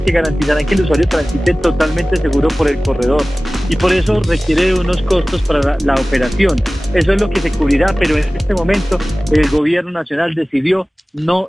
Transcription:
Already playing: wobble bass F#1, analog synth pad A#3 F#4 C#5 F#5
0.08 kick, closed hi-hat
0.25 wobble bass F#1, closed hi-hat
0.42 snare, closed hi-hat
0.60 closed hi-hat
0.68 snare
0.77 wobble bass A#1, closed hi-hat
0.94 closed hi-hat
1.03 kick
1.12 snare, closed hi-hat
1.20 kick
1.29 closed hi-hat
1.46 wobble bass F#1, kick, closed hi-hat
1.64 closed hi-hat
1.81 snare, closed hi-hat
1.98 wobble bass G#1, closed hi-hat
2.16 closed hi-hat
2.33 closed hi-hat
2.50 wobble bass F#1, snare, closed hi-hat
2.59 kick
2.68 closed hi-hat
2.85 kick, closed hi-hat
3.02 wobble bass F#1, closed hi-hat
3.20 snare, closed hi-hat
3.37 closed hi-hat
3.46 snare
3.54 wobble bass F#1, snare, closed hi-hat
3.63 high tom
3.72 closed hi-hat
3.80 kick, snare
3.89 snare, closed hi-hat
3.98 kick
4.06 wobble bass F#1, closed hi-hat, mid tom
4.15 mid tom
4.24 wobble bass F1, analog synth pad G#3 F4 C5 F5, kick, closed hi-hat, crash
4.41 closed hi-hat
4.58 snare, closed hi-hat
4.76 wobble bass F#1, cross-stick, closed hi-hat
4.85 cross-stick
4.93 closed hi-hat
5.11 closed hi-hat
5.19 cross-stick
5.28 wobble bass F1, snare, closed hi-hat
5.37 kick
5.45 closed hi-hat
5.63 kick, closed hi-hat
5.80 wobble bass F1, closed hi-hat
5.97 snare, closed hi-hat
6.15 closed hi-hat
6.23 cross-stick, snare
6.32 wobble bass G#1, closed hi-hat
6.49 closed hi-hat
6.58 kick
6.67 snare, closed hi-hat
6.75 kick
6.84 closed hi-hat
7.01 wobble bass F1, kick, closed hi-hat
7.19 closed hi-hat
7.36 snare, closed hi-hat
7.53 wobble bass F#1, cross-stick, closed hi-hat
7.62 cross-stick
7.71 closed hi-hat
7.88 closed hi-hat
7.97 cross-stick
8.05 wobble bass F1, snare, closed hi-hat
8.14 kick
8.23 closed hi-hat
8.40 kick, closed hi-hat
8.57 wobble bass F1, closed hi-hat
8.75 snare, closed hi-hat
8.92 closed hi-hat
9.01 cross-stick, snare
9.09 wobble bass G#1, closed hi-hat
9.27 wobble bass F1, closed hi-hat
9.35 kick
9.44 snare, closed hi-hat
9.53 kick

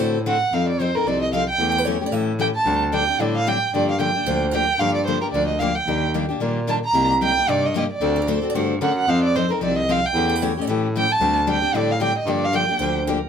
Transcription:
Already playing: steel-string acoustic guitar C5
0.00 baritone saxophone A2, steel-string acoustic guitar D3 A3 C4 F#4 A4
0.26 steel-string acoustic guitar D3 A3 C4 F#4 A4, violin F#5
0.52 baritone saxophone F2, steel-string acoustic guitar F3 C4 D#4 A4, violin F5
0.69 violin D5
0.80 steel-string acoustic guitar F3 C4 D#4 A4, violin C5
0.95 steel-string acoustic guitar C4 D#4 A4, violin A#4
1.05 baritone saxophone C2, steel-string acoustic guitar F3 C4 D#4 A4, violin D5
1.22 violin D#5
1.33 steel-string acoustic guitar F3 C4 D#4 A4, violin F5
1.50 violin G5
1.58 baritone saxophone E2, steel-string acoustic guitar E3 A3 C#4 G4
1.72 steel-string acoustic guitar A4
1.78 steel-string acoustic guitar B4
1.85 steel-string acoustic guitar E3 A3 C#4 G4 C#5
2.01 steel-string acoustic guitar A3 C#4 G4
2.06 steel-string acoustic guitar D5
2.11 baritone saxophone A2, steel-string acoustic guitar E3 A3 C#4 G4 E5
2.39 steel-string acoustic guitar E3 A3 C#4 G4, violin G5
2.55 violin A5
2.65 baritone saxophone D2, steel-string acoustic guitar D3 G3 C4 D4 G4
2.92 steel-string acoustic guitar D3 G3 C4 D4 G4, violin G5
3.07 steel-string acoustic guitar C4 D4 G4
3.19 baritone saxophone A2, steel-string acoustic guitar D3 G3 C4 D4 G4, violin D5
3.37 violin F5
3.47 steel-string acoustic guitar D3 G3 C4 D4 G4, violin G5
3.73 baritone saxophone G2, steel-string acoustic guitar D3 F3 A#3 D4 G4, violin D5
3.90 violin F5
3.99 steel-string acoustic guitar D3 F3 A#3 D4 G4, violin G5
4.14 steel-string acoustic guitar A#3 D4 G4
4.26 baritone saxophone D2, steel-string acoustic guitar D3 F3 A#3 D4 G4 C5
4.51 steel-string acoustic guitar D3 F3 A#3 D4 G4 A#4, violin G5
4.79 baritone saxophone G2, steel-string acoustic guitar D3 F3 A#3 D4 G4, violin F5
4.95 violin D5
5.06 steel-string acoustic guitar D3 F3 A#3 D4 G4, violin C5
5.21 steel-string acoustic guitar A#3 D4 G4, violin A#4
5.32 baritone saxophone D2, steel-string acoustic guitar D3 F3 A#3 D4 G4, violin D5
5.47 violin D#5
5.59 steel-string acoustic guitar D3 F3 A#3 D4 G4, violin F5
5.75 violin G5
5.86 baritone saxophone D#2, steel-string acoustic guitar D#3 G3 A#3 D4 G4
6.14 steel-string acoustic guitar D#3 G3 A#3 D4 G4
6.29 steel-string acoustic guitar A#3 D4 G4
6.40 baritone saxophone A#2, steel-string acoustic guitar D#3 G3 A#3 D4 G4
6.67 steel-string acoustic guitar D#3 G3 A#3 D4 G4, violin A5
6.85 violin A#5
6.94 baritone saxophone C2, steel-string acoustic guitar C3 G3 A#3 D#4 G4
7.21 steel-string acoustic guitar C3 G3 A#3 D#4 G4, violin G5
7.37 steel-string acoustic guitar A#3 D#4 G4
7.47 baritone saxophone G2, steel-string acoustic guitar C3 G3 A#3 D#4 G4, violin D5
7.66 violin D#5
7.74 steel-string acoustic guitar C3 G3 A#3 D#4 G4, violin D#5
7.92 violin D5
8.01 baritone saxophone D2, steel-string acoustic guitar D3 A3 C4 F#4 A4
8.16 steel-string acoustic guitar A4
8.22 steel-string acoustic guitar A#4
8.27 steel-string acoustic guitar D3 A3 C4 F#4 A4 C5
8.42 steel-string acoustic guitar C4 F#4 A4
8.50 baritone saxophone G2, steel-string acoustic guitar D5
8.54 steel-string acoustic guitar D3 A3 C4 F#4 A4 C5
8.81 baritone saxophone F#2, steel-string acoustic guitar D3 A3 C4 F#4 A4, violin F#5
8.98 violin F#5
9.07 baritone saxophone F2, steel-string acoustic guitar F3 C4 D#4 A4, violin F5
9.24 violin D5
9.35 steel-string acoustic guitar F3 C4 D#4 A4, violin C5
9.49 steel-string acoustic guitar C4 D#4 A4, violin A#4
9.61 baritone saxophone C2, steel-string acoustic guitar F3 C4 D#4 A4, violin D5
9.78 violin D#5
9.89 steel-string acoustic guitar F3 C4 D#4 A4, violin F5
10.06 violin G5
10.14 baritone saxophone E2, steel-string acoustic guitar E3 A3 C#4
10.18 steel-string acoustic guitar G4
10.29 steel-string acoustic guitar A4
10.36 steel-string acoustic guitar B4
10.42 steel-string acoustic guitar E3 A3 C#4 G4 C#5
10.57 steel-string acoustic guitar A3 C#4 G4
10.61 steel-string acoustic guitar D5
10.67 baritone saxophone A2, steel-string acoustic guitar E3 A3 C#4 G4 E5
10.96 steel-string acoustic guitar E3 A3 C#4 G4, violin G5
11.12 violin A5
11.20 baritone saxophone D2, steel-string acoustic guitar D3 G3 C4 D4 G4
11.47 steel-string acoustic guitar D3 G3 C4 D4 G4, violin G5
11.62 steel-string acoustic guitar C4 D4 G4
11.73 baritone saxophone A2, steel-string acoustic guitar D3 G3 C4 D4 G4, violin D5
11.91 violin F5
12.00 steel-string acoustic guitar D3 G3 C4 D4 G4, violin G5
12.18 violin D#5
12.25 baritone saxophone G2, steel-string acoustic guitar D3 F3 A#3 D4 G4
12.30 violin D5
12.44 violin F5
12.53 steel-string acoustic guitar D3 F3 A#3 D4 G4, violin G5
12.69 steel-string acoustic guitar A#3 D4 G4
12.79 baritone saxophone D2, steel-string acoustic guitar D3 F3 A#3 D4 G4 C5
13.07 steel-string acoustic guitar D3 F3 A#3 D4 G4 A#4

